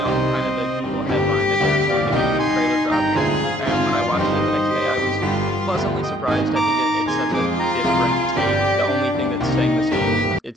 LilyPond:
<<
  \new Staff \with { instrumentName = "Bandoneon" } { \time 4/4 \key c \minor \tempo 4 = 116 <c'' ees''>4. r2 <d'' f''>8 | <ees'' g''>8 <aes'' c'''>4 <g'' bes''>8 <aes'' c'''>8 <f'' aes''>8 <f'' aes''>8 <d'' f''>8 | <c'' ees''>4. r2 <ees'' g''>8 | <ees'' aes''>8 <bes'' d'''>4 <aes'' c'''>8 <aes'' d'''>8 <g'' bes''>8 <f'' bes''>8 <f'' aes''>8 |
<d'' g''>4. r2 r8 | }
  \new Staff \with { instrumentName = "Cello" } { \time 4/4 \key c \minor c'2 g'2 | ees'2 aes'4 f'4 | ees'4 g'4 f'4. r8 | ees'2 f'2 |
g'4 d'4 ees'4 g'4 | }
  \new Staff \with { instrumentName = "String section" } { \time 4/4 \key c \minor <c' ees' g'>8 r4 <c' ees' g'>8 <c' d' g'>8 r8 <c' d' g'>8 r8 | <c' ees' g'>8 r4 <c' ees' g'>8 <c' d' f'>8 r8 <c' d' f'>8 r8 | <g c' ees' g'>8 r4 <g c' ees' g'>8 <b d' g'>8 r8 <b d' g'>8 r8 | <bes c' aes'>8 r4 <bes c' aes'>8 <c' f' aes'>8 r8 <c' f' aes'>8 r8 |
<c' d' g'>8 r4 <c' d' g'>8 <c' ees' bes'>8 r8 <c' ees' bes'>8 r8 | }
  \new Staff \with { instrumentName = "Grand piano" } { \clef bass \time 4/4 \key c \minor <c, c ees g c' g'>8 r4 <g,, g, ees g c' g'>8 <g,, g, d g c' g'>8 r8 <d, d g c' g'>8 r32 a,,32 bes,,32 b,,32 | <c, c ees g c' g'>8 r4 <g,, g, ees g c' g'>8 <d, d aes c' f'>8 r8 <aes,, aes, d aes c' f'>8 r32 e,32 f,32 fis,32 | <g,, g, ees g c' g'>8 r4 <g,, g, ees g c' g'>8 <g,, g, d g b g'>8 r8 <d, d g b g'>8 r8 | <aes,, aes, ees bes c' aes'>8 r4 <ees,, ees, ees bes c' aes'>8 <f, f aes c' aes'>8 r8 <c, c f aes c' aes'>8 r8 |
<g,, g, d g c' g'>8 r4 <d, d g c' g'>8 <c, c ees bes c' g'>8 r8 <g,, g, ees bes c' g'>8 r32 d,32 ees,32 r32 | }
>>